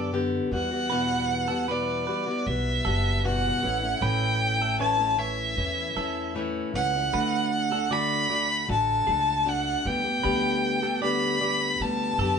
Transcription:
Already playing: upright bass F#2, steel-string acoustic guitar D3 B3 G4, violin D5
0.13 steel-string acoustic guitar D3 B3 G4
0.51 upright bass E2, steel-string acoustic guitar E3 G3 B3 F#4, violin F#5
0.71 steel-string acoustic guitar E3 G3 B3 F#4
0.90 steel-string acoustic guitar E2 B2 E3 G3 B3 F#4, clean electric guitar B4
1.48 steel-string acoustic guitar E3 G3 B3 F#4, clean electric guitar A4
1.68 steel-string acoustic guitar E2 B2 E3 G3 B3 F#4, clean electric guitar B4, violin D5
2.07 steel-string acoustic guitar E3 G3 B3 F#4, clean electric guitar B4
2.26 steel-string acoustic guitar E3 G3 B3 F#4
2.46 upright bass B1, steel-string acoustic guitar E3 G3 B3 F#4, violin E5
2.85 upright bass F#1, steel-string acoustic guitar E3 G3 B3 F#4, clean electric guitar A4
3.24 steel-string acoustic guitar E2 B2 E3 G3 B3 F#4, violin F#5
3.62 upright bass A1, steel-string acoustic guitar E3 A3 C#4 E4
3.82 steel-string acoustic guitar A3 C#4 E4
4.01 upright bass A1, steel-string acoustic guitar A2 E3 A3 C#4 E4, clean electric guitar B4, violin G5
4.59 steel-string acoustic guitar A3 C#4 E4, clean electric guitar A4
4.79 steel-string acoustic guitar A2 E3 A3 C#4 E4, clean electric guitar C#5, violin A5
4.99 steel-string acoustic guitar A3 C#4 E4
5.17 steel-string acoustic guitar E3 A3 C#4 E4, clean electric guitar C#5, violin E5
5.56 upright bass E2, steel-string acoustic guitar E3 A3 C#4 E4
5.95 upright bass E2, steel-string acoustic guitar E3 A3 C#4 E4, clean electric guitar A4
6.35 steel-string acoustic guitar A2 E3 A3 C#4 E4
6.74 upright bass C#2, steel-string acoustic guitar E3 A3 C#4 E4, violin F#5
6.94 steel-string acoustic guitar A3 C#4 E4
7.13 upright bass D2, steel-string acoustic guitar D3 A3 D4 F#4, clean electric guitar B4
7.71 steel-string acoustic guitar A3 D4 F#4, clean electric guitar A4
7.91 steel-string acoustic guitar D3 A3 D4 F#4, clean electric guitar D5, violin B5
8.29 steel-string acoustic guitar D3 A3 D4 F#4, clean electric guitar D5
8.67 upright bass A1, steel-string acoustic guitar D3 A3 D4 F#4, violin A5
9.07 upright bass C#2, steel-string acoustic guitar A3 D4 F#4, clean electric guitar A4
9.46 steel-string acoustic guitar A3 D4 F#4, violin F#5
9.85 upright bass D2, steel-string acoustic guitar D3 G3 B3 G4, violin G5
10.04 steel-string acoustic guitar G3 B3 G4
10.23 upright bass D2, steel-string acoustic guitar D3 G3 B3 G4, clean electric guitar B4
10.82 steel-string acoustic guitar G3 B3 G4, clean electric guitar A4
11.02 steel-string acoustic guitar D3 G3 B3 G4, clean electric guitar D5, violin B5
11.40 steel-string acoustic guitar D3 G3 B3 G4, clean electric guitar D5
11.79 upright bass D2, steel-string acoustic guitar D3 G3 B3 G4, violin A5
12.18 upright bass F#2, steel-string acoustic guitar D3 B3 G4, clean electric guitar A4

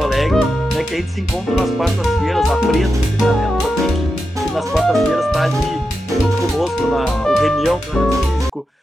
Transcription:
Already playing: upright bass A#1, muted trumpet C5
0.01 ride
0.11 upright bass G#1, hi-hat pedal, ride
0.30 grand piano G3 C4 D4 D#4 A#4, muted trumpet D#5, kick
0.40 upright bass C2, muted trumpet A#4, ride
0.70 upright bass D2, hi-hat pedal, ride
0.87 ride
0.99 upright bass F2
1.28 upright bass A2, hi-hat pedal, ride
1.46 grand piano A#3 C4 D4 F4 A4
1.56 upright bass A#2, ride
1.86 upright bass G2, snare, hi-hat pedal, ride
2.04 muted trumpet A#4, kick, ride
2.16 upright bass F2, muted trumpet A4
2.34 muted trumpet G#4
2.43 upright bass D2, muted trumpet A#4, hi-hat pedal, ride
2.62 grand piano G#3 B3 D#4 F4 G#4, ride
2.72 upright bass B1, ride
2.83 snare
2.92 snare
3.01 upright bass G#1, hi-hat pedal, ride
3.19 grand piano G#3 C#4 D4 F#4 A#4, muted trumpet A#4, ride
3.29 upright bass A#1
3.33 muted trumpet G#4
3.50 muted trumpet F#4
3.58 upright bass D2, hi-hat pedal, ride
3.63 muted trumpet A#4
3.77 grand piano F#3 C#4 D#4 F4 C#5, snare, ride
3.89 upright bass D#2, ride
4.06 kick
4.16 upright bass F2, hi-hat pedal, ride
4.35 muted trumpet G#4, snare
4.46 upright bass F#2, muted trumpet F#4, ride
4.59 muted trumpet A#4
4.65 snare
4.69 muted trumpet C#5
4.75 upright bass G#2, muted trumpet F5, hi-hat pedal, ride
4.93 grand piano A3 C4 D#4 G4 A4, muted trumpet D#5, snare
5.03 upright bass A2, muted trumpet D5, ride
5.31 upright bass C3, hi-hat pedal, ride
5.44 snare
5.51 muted trumpet G#4, snare, ride
5.60 upright bass D3, ride
5.71 upright bass C3
5.81 upright bass A#2
5.90 upright bass F#2, hi-hat pedal, ride
6.08 grand piano A#3 C4 D4 F4 A4, snare, ride
6.19 upright bass G2, muted trumpet A#4, ride
6.30 snare
6.37 snare, ride
6.48 upright bass F2, muted trumpet G4, hi-hat pedal, ride
6.66 muted trumpet A#4, ride
6.77 upright bass A#1, grand piano A#3 C4 D4 F4 A4, ride
7.07 upright bass A1, muted trumpet C5, hi-hat pedal, ride
7.23 muted trumpet D5, muted upright bass stroke
7.34 upright bass G1, ride
7.64 upright bass A#1, hi-hat pedal, ride
7.82 ride
7.92 upright bass A1, grand piano G3 C4 C#4 F4 A4, muted trumpet C#5
8.11 snare, ride
8.21 upright bass C#2, muted trumpet A4, hi-hat pedal, ride
8.40 muted trumpet C5, snare, ride

